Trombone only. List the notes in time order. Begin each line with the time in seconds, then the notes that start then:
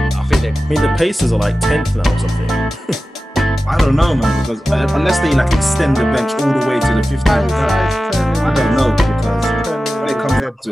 4.67 G3
5.11 F3
5.54 G3
5.96 A3
6.40 D4
7.27 A3
7.42 A#3
7.49 A3
8.13 C4
8.36 D4
9.00 C4
9.23 A#3
9.66 A3
10.31 C4